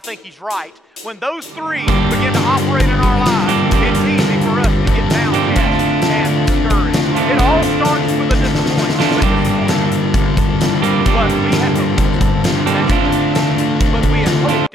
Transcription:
<<
  \new Staff \with { instrumentName = "Clean electric guitar" } { \time 4/4 \key g \dorian \tempo 4 = 131 r1 | bes8 c'8 a'8 f'8 c'8 a'8 f'8 c'8 | bes8 c'8 a'8 f'8 c'8 a'8 f'8 c'8 | c'8 c'8 a'8 f'8 c'8 a'8 f'8 c'8 |
c'8 c'8 a'8 f'8 c'8 a'8 f'8 c'8 | bes8 c'8 a'8 f'8 c'8 a'8 f'8 c'8 | bes8 c'8 a'8 f'8 c'8 a'8 f'8 c'8 | c'8 c'8 a'8 f'8 c'8 a'8 f'8 c'8 | }
  \new Staff \with { instrumentName = "Overdriven electric guitar" } { \time 4/4 \key g \dorian r1 | <g, d g bes d' g'>2.~ <g, d g bes d' g'>8 <g, d g bes d' g'>8 | <g, d g bes d' g'>2.~ <g, d g bes d' g'>8 <g, d g bes d' g'>8 | <d a d' f'>2.~ <d a d' f'>8 <d a d' f'>8 |
<d a d' f'>2.~ <d a d' f'>8 <d a d' f'>8 | <g, d g bes d' g'>2.~ <g, d g bes d' g'>8 <g, d g bes d' g'>8 | <g, d g bes d' g'>2.~ <g, d g bes d' g'>8 <g, d g bes d' g'>8 | <d a d' f'>2.~ <d a d' f'>8 <d a d' f'>8 | }
  \new Staff \with { instrumentName = "Distorted electric guitar" } { \clef bass \time 4/4 \key g \dorian r1 | <g, d g>8 <d g>8 <g, d g>8 <d g>8 <g, d g>8 <d g>8 <g, d g>8 <d g>8 | <g, d g>8 <d g>8 <g, d g>8 <d g>8 <g, d g>8 <d g>8 <g, d g>8 <d g>8 | <d a d'>8 <a d'>8 <d a d'>8 <a d'>8 <d a d'>8 <a d'>8 <d a d'>8 <a d'>8 |
<d a d'>8 <a d'>8 <d a d'>8 <a d'>8 <d a d'>8 <a d'>8 <d a d'>8 <a d'>8 | <g, d g>8 <d g>8 <g, d g>8 <d g>8 <g, d g>8 <d g>8 <g, d g>8 <d g>8 | <g, d g>8 <d g>8 <g, d g>8 <d g>8 <g, d g>8 <d g>8 <g, d g>8 <d g>8 | <d a d'>8 <a d'>8 <d a d'>8 <a d'>8 <d a d'>8 <a d'>8 <d a d'>8 <a d'>8 | }
  \new DrumStaff \with { instrumentName = "Drums" } \drummode { \time 4/4 hh4 hh4 hh4 hh4 | <hh bd>8 hh8 <hh sn>8 hh8 <hh bd>8 <hh bd>8 <hh sn>16 sn16 hh8 | <hh bd>8 hh8 <hh sn>8 hh8 <hh bd>8 <hh bd>8 <hh sn>16 sn16 hh8 | <hh bd>8 hh8 <hh sn>8 hh8 <hh bd>8 <hh bd>8 <hh sn>8 hh8 |
<hh bd>8 hh8 <hh sn>8 hh8 <bd sn>16 sn16 sn16 sn16 sn16 sn16 sn16 sn16 | <hh bd>8 hh8 <hh sn>8 hh8 <hh bd>8 <hh bd>8 <hh sn>8 hh8 | <hh bd>8 hh8 <hh sn>8 hh8 <hh bd>8 <hh bd>8 <hh sn>8 hh8 | <hh bd>8 hh8 <hh sn>8 hh8 <hh bd>8 <hh bd>8 <hh sn>8 hh8 | }
>>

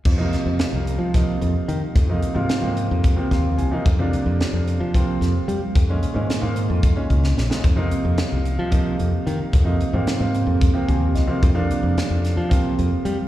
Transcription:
<<
  \new Staff \with { instrumentName = "Grand piano" } { \time 7/8 \key f \minor \tempo 4 = 111 r2. r8 | r2 r8 f''8 aes''8 | r2. r8 | r2. r8 |
r2. r8 | r2 r8 aes''8 ees''8 | r2. r8 | }
  \new Staff \with { instrumentName = "Grand piano" } { \clef bass \time 7/8 \key f \minor r16 <c f bes ees'>4. r16 <c f bes ees'>4. | r16 <c f bes ees'>8 <c f bes f'>8 <c f bes c'>4 <c f bes c'>4 <c f bes ees'>16 | r16 <c f bes d'>4. r16 <c f bes c'>4. | r16 <bes, ees aes des'>8 <bes, ees aes des'>8 <bes, ees aes bes>4 <bes, ees aes des'>4 <bes, ees aes ees'>16 |
r16 <c f bes ees'>4. r16 <c f bes ees'>4. | r16 <c f bes ees'>8 <c f bes c'>8 <c f bes c'>4 <c f bes c'>4 <c f bes c'>16 | r16 <c f bes d'>4. r16 <c f bes c'>4. | }
  \new Staff \with { instrumentName = "Fingered electric bass" } { \clef bass \time 7/8 \key f \minor f,8 r16 f,16 r16 c,8 f8. f,16 r16 ees16 r16 | f,8 r16 aes,16 r16 aes,8 f,8 r16 ees,8 c,16 r16 | f,8 r16 f,16 r16 f,8 f8. f,16 r16 g16 r16 | f,8 r16 aes,16 r16 aes,8 f,8 r16 des,8 bes,,16 r16 |
f,8 r16 f,16 r16 c,8 f8. f,16 r16 ees16 r16 | f,8 r16 aes,16 r16 aes,8 f,8 r16 ees,8 c,16 r16 | f,8 r16 f,16 r16 f,8 f8. f,16 r16 g16 r16 | }
  \new DrumStaff \with { instrumentName = "Drums" } \drummode { \time 7/8 <cymc bd>8 <hh sn>8 <hh sn>8 hh8 <hh bd sn>8 hh8 hh8 | <hh bd>8 hh8 <hh sn>8 hh8 <hh bd>8 <hh bd sn>8 hh8 | <hh bd>8 hh8 <hh sn>8 hh8 <hh bd>8 <hh sn>8 hh8 | <hh bd>8 hh8 <hh sn>8 hh8 <hh bd>8 <hh bd>16 sn16 sn16 sn16 |
<hh bd>8 hh8 <hh sn>8 hh8 <hh bd>8 hh8 hh8 | <hh bd>8 hh8 <hh sn>8 hh8 <hh bd>8 <hh bd>8 <hh sn>8 | <hh bd>8 hh8 <hh sn>8 <hh sn>8 <hh bd>8 hh8 hh8 | }
>>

